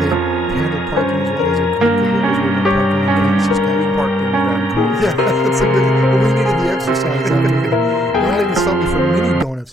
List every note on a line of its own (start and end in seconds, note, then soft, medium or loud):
0.00 0.50 F2 loud
0.00 0.12 F3 medium
0.00 0.96 C#4 soft
0.00 1.03 G#4 medium
0.00 5.14 A#4 soft
0.00 1.77 G#5 soft
0.00 5.15 A#5 medium
0.12 1.76 F3 soft
0.54 0.93 F2 medium
0.96 1.35 G2 medium
0.96 1.78 C#4 soft
0.96 1.40 C5 medium
1.38 1.77 F2 medium
1.38 2.61 A#4 medium
1.80 4.72 G2 loud
1.80 5.15 A#3 medium
1.80 5.15 G5 medium
2.23 3.06 C#4 soft
2.65 4.30 G4 medium
2.65 3.52 C#5 medium
3.08 4.32 C#4 soft
3.50 4.80 A#4 medium
4.33 5.16 C#4 soft
4.76 5.15 A#2 medium
4.76 5.20 G#4 medium
5.18 6.83 C3 loud
5.18 6.83 C3 medium
5.18 6.86 G#4 medium
5.18 5.59 A#4 medium
5.18 6.86 F5 medium
5.18 9.43 C6 medium
5.60 6.84 G#3 soft
5.60 7.68 A#4 medium
6.03 6.85 C4 soft
6.45 6.86 G#4 soft
6.87 7.26 C3 medium
6.87 8.53 C3 medium
6.87 8.55 A#4 medium
6.87 8.54 E5 soft
7.29 7.69 C3 medium
7.29 8.53 E3 soft
7.71 8.11 A#2 medium
7.71 8.54 E4 soft
7.71 8.15 A#4 medium
8.13 8.53 E2 medium
8.13 9.43 G#4 medium
8.13 8.55 G5 soft
8.55 9.43 F2 medium
8.55 9.39 F3 medium
8.55 9.43 C5 medium
8.55 9.43 F5 soft
8.99 9.43 C4 soft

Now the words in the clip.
They handle parking as well as they could because we always worry about parking in yeah, you, Saskatchewan. You parked in Grand Coulee. Yeah, that's, but we needed the exercise after the. no. You wouldn't even stop me for mini donuts.